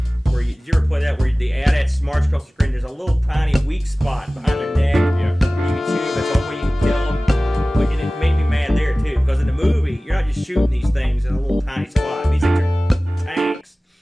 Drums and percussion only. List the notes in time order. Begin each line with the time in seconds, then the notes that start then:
0.05 closed hi-hat
0.26 open hi-hat, high conga, low conga
0.52 closed hi-hat
0.73 kick, closed hi-hat, low conga
1.00 closed hi-hat
1.19 closed hi-hat, low conga
1.67 kick, cross-stick, closed hi-hat
1.93 closed hi-hat
2.13 closed hi-hat, high conga
2.40 closed hi-hat
2.60 kick, closed hi-hat, low conga
2.88 closed hi-hat
3.07 closed hi-hat, low conga
3.34 closed hi-hat, high conga
3.54 kick, cross-stick, closed hi-hat, high conga
3.80 closed hi-hat
4.01 open hi-hat, high conga, low conga
4.28 high conga
4.47 kick, closed hi-hat, low conga
4.75 closed hi-hat
4.94 closed hi-hat, low conga
5.41 kick, cross-stick, closed hi-hat, high conga
5.68 closed hi-hat
5.88 closed hi-hat
6.14 closed hi-hat
6.34 kick, closed hi-hat, low conga
6.63 closed hi-hat
6.81 closed hi-hat, low conga
7.28 kick, cross-stick, closed hi-hat, high conga
7.54 closed hi-hat
7.75 open hi-hat, high conga, low conga
11.96 kick, closed hi-hat
12.24 closed hi-hat
12.44 closed hi-hat
12.90 kick, cross-stick, closed hi-hat
13.17 closed hi-hat
13.37 closed hi-hat